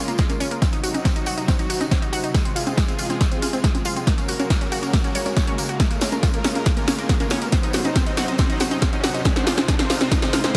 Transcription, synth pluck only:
0.08 0.14 A#3 medium
0.19 0.23 G#3 loud
0.30 0.33 A#3 medium
0.40 0.47 C#4 loud
0.51 0.57 A#3 medium
0.62 0.68 C4 medium
0.73 0.79 D#4 medium
0.83 0.90 F#4 medium
0.94 1.01 D#4 medium
1.05 1.09 C4 loud
1.16 1.20 D#4 medium
1.27 1.33 F#4 loud
1.37 1.44 D#4 medium
1.48 1.55 C4 medium
1.59 1.65 D#4 medium
1.70 1.76 F#4 medium
1.80 1.87 D#4 medium
1.91 1.95 C4 loud
2.02 2.06 D#4 medium
2.13 2.19 F#4 loud
2.23 2.30 D#4 medium
2.34 2.41 G#3 medium
2.45 2.52 C4 medium
2.56 2.62 F4 medium
2.67 2.71 C4 medium
2.77 2.81 G#3 loud
2.88 2.92 C4 medium
2.99 3.09 F4 medium
3.10 3.16 C4 medium
3.21 3.27 G#3 medium
3.31 3.38 C4 medium
3.42 3.49 F4 medium
3.53 3.60 C4 medium
3.64 3.68 G#3 loud
3.75 3.79 C4 medium
3.85 3.92 F4 loud
3.96 4.03 C4 medium
4.07 4.14 A#3 medium
4.18 4.24 C#4 medium
4.29 4.35 F#4 medium
4.40 4.46 C#4 medium
4.50 4.54 A#3 loud
4.61 4.65 C#4 medium
4.72 4.78 F#4 loud
4.83 4.89 C#4 medium
4.94 5.00 A#3 medium
5.04 5.11 C#4 medium
5.15 5.22 C#5 medium
5.26 5.35 C#4 medium
5.37 5.43 C#5 medium
5.47 5.51 C#4 loud
5.58 5.65 A#3 medium
5.69 5.79 F#4 medium
5.80 5.86 G#3 medium
5.91 5.97 A#3 medium
6.02 6.08 C#4 medium
6.12 6.16 A#3 medium
6.23 6.29 F4 medium
6.34 6.38 A#3 medium
6.45 6.54 C#4 medium
6.55 6.62 A#3 medium
6.66 6.73 G#3 medium
6.77 6.83 A#3 medium
6.88 6.94 C#4 medium
6.99 7.05 A#3 medium
7.09 7.13 G#3 loud
7.20 7.24 A#3 medium
7.31 7.37 C#4 loud
7.42 7.48 A#3 medium
7.53 7.59 C4 medium
7.63 7.70 D#4 medium
7.74 7.80 F#4 medium
7.85 7.91 D#4 medium
7.96 7.99 C4 loud
8.06 8.10 D#4 medium
8.17 8.24 F#4 loud
8.28 8.34 D#4 medium
8.39 8.45 C4 medium
8.50 8.56 D#4 medium
8.60 8.67 F#4 medium
8.71 8.78 D#4 medium
8.82 8.86 C4 loud
8.93 8.97 D#4 medium
9.03 9.10 F#4 loud
9.14 9.21 D#4 medium
9.25 9.31 G#3 medium
9.36 9.42 C4 medium
9.47 9.53 F4 medium
9.57 9.61 C4 medium
9.68 9.75 G#4 medium
9.79 9.83 C4 medium
9.90 10.00 F4 medium
10.01 10.07 C4 medium
10.12 10.18 G#3 medium
10.22 10.29 C4 medium
10.33 10.39 F4 medium
10.44 10.50 C4 medium

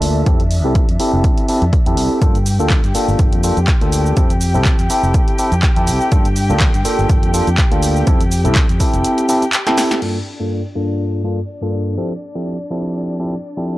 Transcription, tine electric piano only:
0.00 0.24 A#3 medium
0.00 0.24 D4 medium
0.00 0.24 F4 medium
0.00 0.24 A4 medium
0.26 0.41 C4 medium
0.26 0.41 E4 medium
0.26 0.41 G4 medium
0.26 0.41 A4 medium
0.64 0.85 C4 medium
0.64 0.85 E4 medium
0.64 0.85 G4 medium
0.64 0.85 A4 medium
0.99 1.46 C4 medium
0.99 1.46 E4 medium
0.99 1.46 G4 medium
0.99 1.46 A4 medium
1.48 1.63 C4 medium
1.48 1.63 E4 medium
1.48 1.63 G4 medium
1.48 1.63 A4 medium
1.86 2.19 C4 medium
1.86 2.19 E4 medium
1.86 2.19 G4 medium
1.86 2.19 A4 medium
2.22 2.36 A#3 medium
2.22 2.36 D4 medium
2.22 2.36 F4 medium
2.22 2.36 A4 medium
2.59 2.80 A#3 medium
2.59 2.80 D4 medium
2.59 2.80 F4 medium
2.59 2.81 A4 medium
2.95 3.41 A#3 medium
2.95 3.41 D4 medium
2.95 3.41 F4 medium
2.95 3.41 A4 medium
3.43 3.58 A#3 medium
3.43 3.58 D4 medium
3.43 3.58 F4 medium
3.43 3.58 A4 medium
3.81 4.14 A#3 medium
3.81 4.14 D4 medium
3.81 4.14 F4 medium
3.81 4.14 A4 medium
4.16 4.31 C4 medium
4.16 4.31 E4 medium
4.16 4.31 G4 medium
4.16 4.31 A4 medium
4.54 4.75 C4 medium
4.54 4.75 E4 medium
4.54 4.75 G4 medium
4.54 4.76 A4 medium
4.90 5.36 C4 medium
4.90 5.36 E4 medium
4.90 5.36 G4 medium
4.90 5.36 A4 medium
5.39 5.53 C4 medium
5.39 5.53 E4 medium
5.39 5.53 G4 medium
5.39 5.53 A4 medium
5.76 6.09 C4 medium
5.76 6.09 E4 medium
5.76 6.09 G4 medium
5.76 6.10 A4 medium
6.11 6.26 A#3 medium
6.11 6.26 D4 medium
6.11 6.26 F4 medium
6.11 6.26 A4 medium
6.49 6.70 A#3 medium
6.49 6.70 D4 medium
6.49 6.71 F4 medium
6.49 6.71 A4 medium
6.85 7.31 A#3 medium
6.85 7.31 D4 medium
6.85 7.31 F4 medium
6.85 7.31 A4 medium
7.33 7.48 A#3 medium
7.33 7.48 D4 medium
7.33 7.48 F4 medium
7.33 7.48 A4 medium
7.71 8.04 A#3 medium
7.71 8.04 D4 medium
7.71 8.04 F4 medium
7.71 8.05 A4 medium
8.06 8.21 C4 medium
8.06 8.21 E4 medium
8.06 8.21 G4 medium
8.06 8.21 A4 loud
8.44 8.65 C4 medium
8.44 8.65 E4 medium
8.44 8.65 G4 medium
8.44 8.66 A4 medium
8.79 9.26 C4 medium
8.79 9.26 E4 medium
8.79 9.26 G4 medium
8.79 9.26 A4 medium
9.29 9.43 C4 medium
9.29 9.43 E4 medium
9.29 9.43 G4 medium
9.29 9.44 A4 medium
9.67 9.99 C4 medium
9.67 9.99 E4 medium
9.67 10.00 G4 medium
9.67 10.00 A4 medium
10.02 10.16 G2 medium
10.02 10.16 A#3 medium
10.40 10.60 G2 medium
10.40 10.61 A#3 medium
10.40 10.61 D4 medium
10.40 10.61 F4 medium
10.40 10.61 A4 medium
10.75 11.21 G2 medium
10.75 11.21 A#3 medium
10.75 11.22 D4 medium
10.75 11.22 F4 medium
10.75 11.22 A4 medium
11.24 11.38 G2 medium
11.24 11.38 A#3 medium
11.24 11.39 D4 medium
11.24 11.39 F4 medium
11.24 11.39 A4 medium
11.62 11.95 G2 medium
11.62 11.95 A#3 medium
11.62 11.95 D4 medium
11.62 11.95 F4 medium
11.62 11.95 A4 medium
11.97 12.12 F3 medium
11.97 12.12 C4 medium
11.97 12.12 E4 medium
11.97 12.12 G4 medium
11.97 12.12 A4 medium
12.35 12.56 F3 medium
12.35 12.56 C4 medium
12.35 12.56 E4 medium
12.35 12.56 G4 medium
12.35 12.56 A4 medium
12.70 13.17 F3 medium
12.70 13.17 C4 medium
12.70 13.17 E4 medium
12.70 13.17 G4 medium
12.70 13.17 A4 medium
13.19 13.34 F3 medium
13.19 13.34 C4 medium
13.19 13.34 E4 medium
13.19 13.34 G4 medium
13.19 13.34 A4 medium
13.57 13.78 F3 medium
13.57 13.78 C4 medium
13.57 13.78 E4 medium
13.57 13.78 G4 medium
13.57 13.78 A4 medium

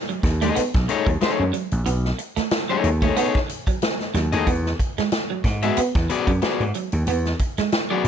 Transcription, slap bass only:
0.24 0.49 D#2 medium
0.57 muted slap bass stroke medium
0.75 0.86 B1 loud
1.06 1.18 D#2 medium
1.22 muted slap bass stroke soft
1.39 1.51 F#2 medium
1.72 1.83 A#1 medium
1.86 2.11 B1 loud
2.37 muted slap bass stroke medium
2.84 3.09 D#2 medium
4.14 4.28 D#2 medium
4.33 4.44 D#2 loud
4.47 4.72 E2 loud
4.98 muted slap bass stroke soft
5.44 5.69 G#2 loud
5.77 muted slap bass stroke medium
5.95 6.06 E2 loud
6.27 6.39 F#2 medium
6.43 muted slap bass stroke medium
6.60 6.71 G#2 medium
6.93 7.04 D#2 medium
7.07 7.32 E2 loud
7.58 muted slap bass stroke medium
8.04 8.08 G#2 medium

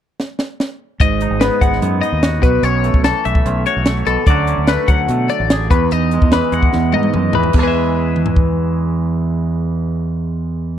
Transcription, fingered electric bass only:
1.00 1.28 G#1 medium
1.30 1.49 G#1 medium
1.61 1.80 G#1 medium
1.82 2.00 F#2 medium
2.12 2.43 D#2 medium
2.43 2.61 B1 medium
2.63 2.91 B1 medium
2.94 3.12 B1 medium
3.26 3.44 B1 medium
3.46 3.64 B1 medium
3.77 4.04 B1 medium
4.07 4.16 B1 medium
4.27 4.55 D2 medium
4.58 4.76 D2 medium
4.88 5.07 D2 medium
5.09 5.27 B2 medium
5.40 5.70 A1 medium
5.70 5.89 E2 medium
5.93 6.20 E2 medium
6.22 6.40 E2 medium
6.52 6.71 E2 medium
6.73 6.92 E2 medium
6.94 7.13 G#2 medium
7.15 7.33 F#2 medium
7.36 7.54 E2 medium
7.54 10.78 E2 medium

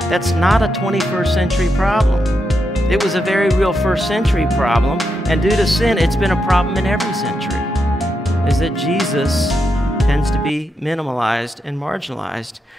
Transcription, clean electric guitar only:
0.00 2.00 A#3 medium
0.00 0.25 F4 medium
0.00 0.50 G#4 medium
0.00 0.74 C#5 medium
0.25 1.00 F4 medium
0.50 1.25 G#4 medium
0.75 1.49 C#5 medium
1.00 1.75 F4 medium
1.25 2.50 G#4 medium
1.50 2.10 C#5 medium
1.75 2.25 F4 medium
2.00 4.00 G#3 medium
2.25 2.99 D#4 medium
2.50 3.25 F4 medium
2.75 3.49 C5 medium
3.00 3.74 D#4 medium
3.25 4.50 F4 medium
3.50 4.74 C5 medium
3.75 4.24 D#4 medium
4.00 6.25 G#3 medium
4.25 4.99 D#4 medium
4.50 5.25 F4 medium
4.75 5.49 C5 medium
5.00 5.74 D#4 medium
5.25 6.75 F4 medium
5.50 6.10 C5 medium
5.75 6.10 D#4 medium
6.00 7.99 A#2 medium
6.25 7.00 G#3 medium
6.50 7.24 C#4 medium
6.75 7.50 F4 medium
7.00 7.75 G#3 medium
7.25 8.49 C#4 medium
7.50 8.75 F4 medium
7.75 8.25 G#3 medium
8.00 10.10 A#2 medium
8.25 9.00 G#3 medium
8.50 9.24 C#4 medium
8.75 9.50 F4 medium
9.00 9.75 G#3 medium
9.25 10.10 C#4 medium
9.50 10.28 F4 medium
9.75 10.00 G#3 medium
10.00 10.50 G#3 medium
10.25 10.50 D#4 medium

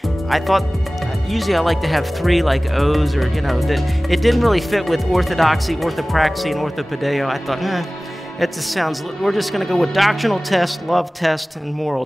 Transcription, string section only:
0.04 6.33 D3 medium
0.04 2.22 G3 medium
0.04 2.22 A3 medium
0.04 2.22 F#5 medium
2.24 4.42 F#3 medium
2.24 4.42 E4 medium
2.24 4.42 C#5 medium
4.44 6.35 E2 medium
4.44 6.35 G3 medium
4.44 6.35 A3 medium
4.44 6.35 F#5 medium
6.37 8.82 C#3 medium
6.37 8.82 F#3 medium
6.37 8.82 A3 medium
6.37 8.82 E4 medium
8.85 11.00 D3 medium
8.85 11.00 G3 medium
8.85 11.00 A3 medium
8.85 11.00 E4 medium
8.85 11.00 F#4 medium

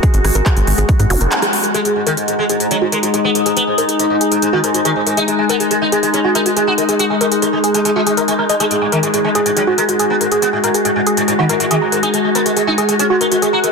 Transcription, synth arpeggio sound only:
0.03 0.08 G#4 loud
0.14 0.19 G#4 medium
0.24 0.30 G#5 medium
0.35 0.43 A#4 loud
0.46 0.49 G#4 medium
0.57 0.62 G#4 medium
0.67 0.73 G#5 medium
0.78 0.86 G#4 loud
0.89 0.94 G#4 medium
0.99 1.05 G#4 medium
1.10 1.16 F#4 loud
1.21 1.29 A#4 loud
1.32 1.40 F#4 medium
1.42 1.46 G#4 loud
1.53 1.58 A#5 medium
1.64 1.72 A#4 medium
1.74 1.80 G#4 loud
1.85 1.91 G#4 medium
1.96 2.01 G#5 medium
2.07 2.15 A#4 loud
2.17 2.21 G#4 medium
2.28 2.33 G#4 medium
2.39 2.44 G#5 medium
2.49 2.58 G#4 loud
2.60 2.66 G#4 medium
2.71 2.76 G#4 medium
2.82 2.87 F#4 loud
2.92 3.00 A#4 loud
3.03 3.11 F#4 medium
3.14 3.17 G#4 loud
3.24 3.30 A#5 medium
3.35 3.43 A#4 medium
3.46 3.51 G#4 loud
3.57 3.62 G#4 medium
3.67 3.73 G#5 medium
3.78 3.86 A#4 loud
3.89 3.92 G#4 medium
3.99 4.05 G#4 medium
4.10 4.16 G#5 medium
4.21 4.29 G#4 loud
4.32 4.37 G#4 medium
4.42 4.48 G#4 medium
4.53 4.58 F#4 loud
4.64 4.72 A#4 loud
4.74 4.83 F#4 medium
4.85 4.88 G#4 loud
4.96 5.01 A#5 medium
5.07 5.15 A#4 medium
5.17 5.23 G#4 loud
5.28 5.33 G#4 medium
5.39 5.44 G#5 medium
5.49 5.58 A#4 loud
5.60 5.63 G#4 medium
5.71 5.76 G#4 medium
5.82 5.87 G#5 medium
5.92 6.00 G#4 loud
6.03 6.08 G#4 medium
6.14 6.19 G#4 medium
6.24 6.30 F#4 loud
6.35 6.43 A#4 loud
6.46 6.54 F#4 medium
6.57 6.60 G#4 loud
6.67 6.73 A#5 medium
6.78 6.86 A#4 medium
6.89 6.94 G#4 loud
7.00 7.05 G#4 medium
7.10 7.16 G#5 medium
7.21 7.29 A#4 loud
7.32 7.35 G#4 medium
7.42 7.48 G#4 medium
7.53 7.58 G#5 medium
7.64 7.72 G#4 loud
7.74 7.80 G#4 medium
7.85 7.91 G#4 medium
7.96 8.04 F#4 medium
8.07 8.10 G#4 loud
8.17 8.23 A#4 loud
8.28 8.33 G#5 medium
8.39 8.44 A#4 loud
8.49 8.55 D#5 loud
8.60 8.66 G#4 loud
8.71 8.76 G#4 medium
8.82 8.87 G#5 medium
8.92 9.00 A#4 loud
9.03 9.06 G#4 medium
9.14 9.19 G#4 medium
9.24 9.30 G#5 medium
9.35 9.43 G#4 loud
9.46 9.51 G#4 medium
9.57 9.62 G#4 medium
9.67 9.73 F#4 loud
9.78 9.86 A#4 loud
9.89 9.97 F#4 medium
9.99 10.03 G#4 loud
10.10 10.16 A#5 medium
10.21 10.29 A#4 medium
10.32 10.37 G#4 loud
10.42 10.48 G#4 medium
10.53 10.58 G#5 medium
10.64 10.72 A#4 loud
10.74 10.78 G#4 medium
10.85 10.91 G#4 medium
10.96 11.01 G#5 medium
11.07 11.15 G#4 loud
11.17 11.23 G#4 medium
11.28 11.33 G#4 medium
11.39 11.44 F#4 loud
11.49 11.58 A#4 loud
11.60 11.68 F#4 medium
11.71 11.74 G#4 loud
11.82 11.87 A#5 medium
11.92 12.00 A#4 medium
12.03 12.08 G#4 loud
12.14 12.19 G#4 medium
12.24 12.30 G#5 medium
12.35 12.43 A#4 loud
12.46 12.49 G#4 medium
12.57 12.62 G#4 medium
12.67 12.73 G#5 medium
12.78 12.86 G#4 loud
12.89 12.94 G#4 medium
12.99 13.05 G#4 medium
13.10 13.16 F#4 loud
13.21 13.29 A#4 loud
13.32 13.40 F#4 medium
13.42 13.46 G#4 loud
13.53 13.58 A#5 medium
13.64 13.71 A#4 medium

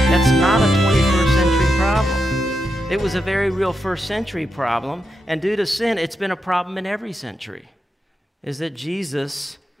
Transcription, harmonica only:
0.09 0.24 A5 medium
0.24 0.43 G5 medium
0.41 0.59 E5 medium
0.57 0.75 D5 medium
0.73 0.93 E5 medium
0.92 1.11 D5 medium
1.10 1.25 C#5 medium
1.26 1.45 C5 medium
1.43 1.62 B4 medium
1.61 1.94 C5 medium
1.95 2.95 C5 medium

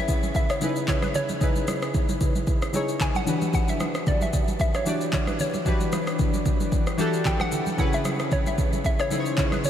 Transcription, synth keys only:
0.00 0.14 C#3 medium
0.00 0.14 C#4 medium
0.00 0.15 E4 medium
0.00 0.15 G#4 medium
0.00 0.15 B4 medium
0.60 1.26 C#3 medium
0.60 1.26 D#4 medium
0.60 1.27 E4 medium
0.60 1.27 G#4 medium
0.60 1.27 B4 medium
1.40 2.26 C#3 medium
1.40 2.27 D#4 medium
1.40 2.27 E4 medium
1.40 2.27 G#4 medium
1.40 2.28 B4 medium
2.73 3.26 C#3 medium
2.73 3.27 D#4 medium
2.73 3.27 E4 medium
2.73 3.28 G#4 medium
2.73 3.28 C#5 medium
3.26 4.12 E3 medium
3.26 4.12 D4 medium
3.26 4.13 F#4 medium
3.26 4.13 G4 medium
3.26 4.14 B4 medium
4.85 5.51 E3 medium
4.85 5.51 D4 medium
4.85 5.51 F#4 medium
4.85 5.52 G4 medium
4.85 5.52 D5 medium
5.65 6.51 E3 medium
5.65 6.51 D4 medium
5.65 6.52 F#4 medium
5.65 6.52 G4 medium
5.65 6.53 B4 medium
6.98 7.63 E3 medium
6.98 7.63 D4 medium
6.98 7.64 F#4 medium
6.98 7.64 G4 medium
6.98 7.65 A4 medium
7.77 8.63 C#3 medium
7.77 8.64 C#4 medium
7.77 8.64 E4 medium
7.77 8.65 G#4 medium
7.77 8.65 B4 medium
9.10 9.70 C#3 medium
9.10 9.70 D#4 medium
9.10 9.70 E4 medium
9.10 9.70 G#4 medium
9.10 9.19 C5 medium
9.20 9.70 C#5 medium

